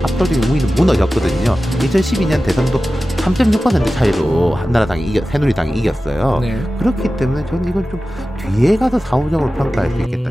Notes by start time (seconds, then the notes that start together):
Already playing: F1 F3 A#3 C4 F4 G4 A4 C5
0.00 ride
0.08 closed hi-hat, ride, shaker
0.17 snare
0.25 closed hi-hat, ride, shaker
0.34 snare, shaker
0.43 snare, closed hi-hat, ride, shaker
0.60 A#1, closed hi-hat, ride
0.68 snare, shaker
0.76 C2 A#3 F4 G4 A4 C5, closed hi-hat, ride, shaker
0.93 A#3 F4 G4 A4 C5, kick, closed hi-hat, ride
1.11 snare, closed hi-hat, open hi-hat, shaker
1.20 A#3 F4 G4 A4 C5
1.27 G1 A#3 D4 E4 A4, snare, closed hi-hat, ride, shaker
1.31 C5
1.45 A#1 E3 D4, kick, closed hi-hat, ride, shaker
1.55 snare
1.63 closed hi-hat, ride, shaker
1.72 snare, shaker
1.80 snare, closed hi-hat, ride, shaker
1.89 snare
1.98 D2, snare, closed hi-hat, ride
2.06 shaker
2.14 F1 A#3 D4 E4 A4 C5, closed hi-hat, ride, shaker
2.32 A#3 D4 E4 A4 C5, kick, snare, closed hi-hat, ride
2.50 snare, closed hi-hat, ride, shaker
2.57 A#3 D4 E4 A4 C5, snare, ride
2.65 A#3 D4 E4 A4, closed hi-hat, shaker
2.70 C5
2.75 ride
2.84 closed hi-hat, ride, shaker
2.93 snare
3.01 closed hi-hat, ride, shaker
3.10 snare, shaker
3.18 snare, closed hi-hat, ride, shaker
3.35 D2, closed hi-hat, ride
3.44 snare, shaker
3.52 A#3 D4 E4 A4 C5, closed hi-hat, ride, shaker
3.62 shaker
3.70 kick, closed hi-hat, ride
3.78 F1 A#3 D4 E4 A4 D5
3.87 snare, closed hi-hat, ride, shaker
3.96 kick, snare, ride
4.04 A3 E4 F4 G4 A4, snare, closed hi-hat, ride, shaker
4.13 snare, ride
4.20 F1 G3 A3 E4 F4 G4 A4 E5, ride, sub drop
4.25 C5
4.32 snare
4.39 ride
4.47 snare
4.56 ride
4.65 snare
4.73 ride
4.91 ride
5.08 ride
5.17 snare
5.25 ride
5.41 snare, ride
5.51 ride
5.60 ride
5.68 snare
5.77 ride
5.86 snare
5.95 ride
6.11 ride
6.21 snare
6.29 ride
6.46 ride
6.64 open hi-hat
6.80 snare, ride
6.95 A3 E4 F4 G4, ride
7.00 C5
7.06 snare
7.15 ride
7.23 snare
7.32 ride
7.42 snare
7.50 snare, ride
7.67 ride
7.84 ride
8.01 ride
8.18 snare, ride
8.27 ride
8.35 ride
8.44 snare
8.53 ride
8.61 snare
8.69 ride
8.87 ride
8.96 snare
9.05 ride
9.21 ride
9.38 snare, ride
9.48 snare, ride
9.54 G1 F3 A#3 C4 G4 A4, snare, ride
9.59 C5
9.65 snare, ride
9.73 F4, ride
9.82 snare
9.91 ride
10.01 snare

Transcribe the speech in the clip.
압도적인 우위는 무너졌거든요. 음. 2012년 대선도 3.6% 차이로 한나라당이 이겨 새누리당이 이겼어요. 네. 그렇기 때문에 저는 이건 좀 뒤에 가서 사후적으로 평가할 수 있겠다